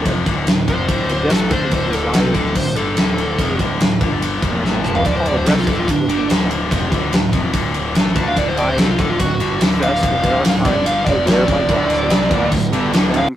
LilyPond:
<<
  \new Staff \with { instrumentName = "Lead electric guitar" } { \time 4/4 \key g \major \tempo 4 = 144 r4. c''4. a'8 c''8 | c''8 a'4. c''8 a'4.~ | a'8 r2. a''16 f''16 | d''16 c''16 d''16 c''16 a'16 f'16 a'16 f'16 d'4 r4 |
r2. r8 a''16 f''16 | d''16 c''16 d''16 c''16 a'16 f'16 a'16 f'16 fis'4 r8 f''8~ | f''4. d''8 f''8 d''8 d''4~ | d''2 r4. f''8 | }
  \new Staff \with { instrumentName = "French horn section" } { \clef bass \time 4/4 \key g \major r1 | r1 | r1 | r1 |
r1 | r1 | r1 | <d e a>1 | }
  \new Staff \with { instrumentName = "Distorted electric guitar" } { \clef bass \time 4/4 \key g \major <f, c f>8 <d, a, d>8 <d, a,>8 <f, c f>8 <d, a, d>4 <a, e a>8 <d a d'>8 | <d, a, d>4 <c g c'>8 <d, a, d>8 <d, a,>8 <g, d g>8 <d, a, d>4 | <f, c f>8 <d, a, d>8 <d, a,>8 <g, d g>4 <f, c f>8 <a, e a>8 <f, c f>8 | <d, a, d>4 <c g c'>8 <d, a, d>8 <d, a,>8 <g, d g>8 <d, a, d>4 |
<f, c f>8 <d, a, d>8 <d, a,>8 <f, c f>8 <d, a, d>4 <a, e a>8 <d a d'>8 | <d, a, d>4 <c g c'>8 <d, a, d>8 <d, a,>8 <g, d g>8 <d, a, d>4 | <f, c f>8 <d, a, d>8 <d, a,>8 <g, d g>4 <f, c f>8 <a, e a>8 <f, c f>8 | <d, a, d>4 <c g c'>8 <d, a, d>8 <d, a,>8 <g, d g>8 <d, a, d>4 | }
  \new Staff \with { instrumentName = "Overdriven electric guitar" } { \clef bass \time 4/4 \key g \major r1 | r1 | r1 | r1 |
r1 | r1 | r1 | <d, a, d>4 <c g c'>8 <d, a, d>8 <d, a,>8 <g, d g>8 <d, a, d>4 | }
  \new Staff \with { instrumentName = "Picked electric bass" } { \clef bass \time 4/4 \key g \major f,,8 d,,8 d,,8 f,,8 d,,4 a,,8 d,8 | d,,4 c,8 d,,8 d,,8 g,,8 d,,4 | f,,8 d,,8 d,,8 g,,4 f,,8 a,,8 f,,8 | d,,4 c,8 d,,8 d,,8 g,,8 d,,4 |
f,,8 d,,8 d,,8 f,,8 d,,4 a,,8 d,8 | d,,4 c,8 d,,8 d,,8 g,,8 d,,4 | f,,8 d,,8 d,,8 g,,4 f,,8 a,,8 f,,8 | d,,4 c,8 d,,8 d,,8 g,,8 d,,4 | }
  \new DrumStaff \with { instrumentName = "Drums" } \drummode { \time 4/4 <bd cymr>8 <bd cymr>8 <cymr sn>8 <bd cymr>8 <bd cymr>8 cymr8 <cymr sn>8 <bd cymr>8 | <bd cymr>8 cymr8 <cymr sn>8 <bd cymr>8 <bd cymr>8 cymr8 <cymr sn>8 cymr8 | <bd cymr>8 <bd cymr>8 <cymr sn>16 sn16 <bd cymr>8 cymr8 <bd cymr>8 sn16 tommh16 toml16 tomfh16 | <bd cymr>8 cymr8 <cymr sn>8 <bd cymr>8 <bd cymr>8 cymr8 <cymr sn>8 cymr8 |
<bd cymr>8 <bd cymr>8 <cymr sn>16 sn16 <bd cymr>8 <bd cymr>8 cymr8 <cymr sn>8 <bd cymr>8 | <bd cymr>8 cymr8 <cymr sn>8 <bd cymr>8 <bd cymr>8 cymr8 <cymr sn>8 cymr8 | <bd cymr>8 <bd cymr>8 <cymr sn>16 sn16 <bd cymr>8 cymr8 <bd cymr>8 <cymr sn>8 <bd cymr>8 | <bd cymr>8 cymr8 <cymr sn>8 <bd cymr>8 <bd cymr>8 cymr8 <cymr sn>8 cymr8 | }
>>